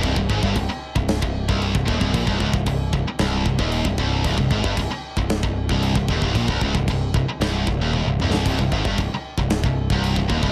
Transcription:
<<
  \new Staff \with { instrumentName = "Distorted electric guitar" } { \clef bass \time 4/4 \key c \phrygian \tempo 4 = 114 c,16 c,16 aes,16 g,16 c,16 r8 c,8 c,8 c,8 c,16 ees,16 c,16 | bes,16 c,16 des,16 c,16 c,8 c,16 r16 c,8 c,16 ees,8 c,16 c,8 | c,16 c,16 aes,16 g,16 c,16 r8 c,8 c,8 c,8 c,16 ees,16 c,16 | bes,16 c,16 des,16 c,16 c,8 c,16 r16 c,8 c,16 ees,8 c,16 c,8 |
c,16 c,16 aes,16 g,16 c,16 r8 c,8 c,8 c,8 c,16 ees,16 c,16 | }
  \new Staff \with { instrumentName = "Picked electric bass" } { \clef bass \time 4/4 \key c \phrygian c,,16 c,,16 aes,,16 g,,16 c,,16 r8 c,,8 c,,8 c,,8 c,,16 ees,,16 c,,16 | bes,,16 c,,16 des,,16 c,,16 c,,8 c,,16 r16 c,,8 c,,16 ees,,8 c,,16 c,,8 | c,,16 c,,16 aes,,16 g,,16 c,,16 r8 c,,8 c,,8 c,,8 c,,16 ees,,16 c,,16 | bes,,16 c,,16 des,,16 c,,16 c,,8 c,,16 r16 c,,8 c,,16 ees,,8 c,,16 c,,8 |
c,,16 c,,16 aes,,16 g,,16 c,,16 r8 c,,8 c,,8 c,,8 c,,16 ees,,16 c,,16 | }
  \new DrumStaff \with { instrumentName = "Drums" } \drummode { \time 4/4 <cymc bd>16 bd16 bd16 bd16 <cymc bd>8. bd16 <cymc sn>16 bd8 bd16 cymc16 bd16 bd16 bd16 | <cymc bd>16 bd16 bd16 bd16 <cymc bd>8 bd8 <cymc sn>8 bd16 bd16 cymc16 bd16 bd8 | <cymc bd>16 bd16 bd16 bd16 <cymc bd>8. bd16 <cymc sn>16 bd8 bd16 cymc16 bd16 bd16 bd16 | <cymc bd>16 bd16 bd16 bd16 <cymc bd>8 bd8 <cymc sn>8 bd8 tommh8 toml16 sn16 |
<cymc bd>16 bd16 bd16 bd16 <cymc bd>8. bd16 <cymc sn>16 bd8 bd16 cymc16 bd16 bd16 bd16 | }
>>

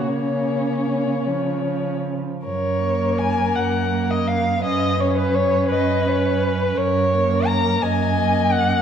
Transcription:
<<
  \new Staff \with { instrumentName = "Violin" } { \time 6/8 \key fis \major \tempo 4. = 55 cis'2~ cis'8 r8 | cis''4 gis''8 fis''8. dis''16 eis''8 | dis''8 cis''16 b'16 cis''8 b'4. | cis''4 ais''8 gis''4 fis''8 | }
  \new Staff \with { instrumentName = "Violin" } { \time 6/8 \key fis \major cis''2~ cis''8 r8 | ais'2. | b'4. dis''8 cis''8 b'8 | ais'4. dis''4. | }
  \new Staff \with { instrumentName = "Viola" } { \time 6/8 \key fis \major ais4. eis4 r8 | r8 ais4. ais4 | cis'8 cis'4. cis'4 | r8 ais4. ais4 | }
  \new Staff \with { instrumentName = "Cello" } { \clef bass \time 6/8 \key fis \major cis2~ cis8 r8 | fis,4. fis,4. | fis,4. fis,4. | fis,4. fis,4. | }
>>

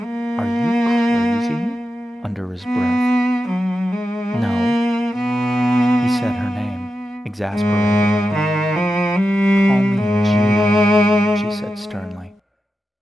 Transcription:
\new Staff \with { instrumentName = "Cello" } { \clef bass \time 6/8 \key b \lydian \tempo 4. = 49 << { ais2~ ais8 r8 | b4 fis8 gis8 ais4 | b2~ b8 r8 | \key aes \lydian aes4 ees8 f8 g4 |
aes2~ aes8 r8 | } \\ { r2. | r2. | b,4. r4. | aes,4 r2 |
aes,4. r4. | } >> }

